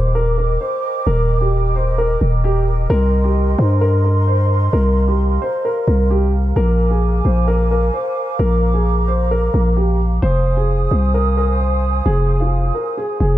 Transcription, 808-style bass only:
0.00 0.58 D#1 loud
1.07 2.17 D#1 loud
2.21 2.87 D#1 loud
2.90 3.56 C2 loud
3.59 4.69 G2 loud
4.73 5.39 C2 loud
5.88 6.54 C2 loud
6.56 7.22 A#1 loud
7.25 7.91 A#1 loud
8.39 9.50 A#1 loud
9.54 10.20 A#1 loud
10.23 10.89 F1 loud
10.91 12.02 C2 loud
12.06 12.72 F1 loud
13.20 13.38 F1 loud

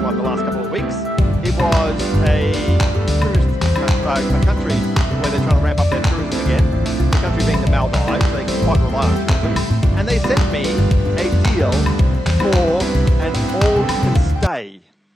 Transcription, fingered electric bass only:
1.19 1.35 G1 medium
1.45 1.54 B1 medium
2.14 2.22 G1 medium
2.27 2.35 G1 loud
2.41 2.49 G2 medium
2.68 2.76 F2 medium
2.95 3.03 G2 loud
3.08 3.25 D2 medium
3.35 3.52 C2 loud
3.62 3.70 E2 medium
4.16 muted fingered electric bass stroke soft
4.30 4.38 C2 medium
4.43 4.51 C2 loud
4.70 4.78 A2 medium
5.11 5.23 C3 medium
5.24 muted fingered electric bass stroke soft
5.38 5.46 C3 loud
5.51 5.68 D2 loud
5.78 5.87 F2 medium
6.46 6.54 D2 medium
6.59 6.67 D2 loud
6.73 6.81 A1 medium
7.00 7.08 C2 medium
7.27 7.35 A1 medium
7.40 7.57 A1 medium
7.67 7.84 A1 medium
7.94 8.03 C2 medium
8.48 muted fingered electric bass stroke soft
8.62 8.70 A1 medium
8.75 8.84 A1 loud
9.02 9.11 E2 medium
9.43 9.56 A2 medium
9.56 muted fingered electric bass stroke soft
9.70 9.78 A2 loud
9.83 10.00 G1 loud
10.10 10.19 B1 medium
10.78 10.86 G1 medium
10.91 11.00 G1 loud
11.05 11.13 G2 medium
11.32 11.40 F2 medium
11.60 11.68 G2 loud
11.72 11.89 D2 medium
11.99 12.16 C2 medium
12.27 12.35 E2 medium
12.81 muted fingered electric bass stroke soft
12.95 13.03 C2 medium
13.07 13.16 C2 loud
13.35 13.43 A2 medium
13.76 13.88 C3 medium
13.89 muted fingered electric bass stroke soft
14.03 14.11 C3 loud
14.16 14.33 D2 medium
14.43 14.47 F2 medium

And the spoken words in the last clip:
one the last couple of weeks. It was a tourist country, uh, a country where they're trying to ramp up their tourism again. The country being the Maldives. They quite rely on tourism. And they sent me a deal for an all you can stay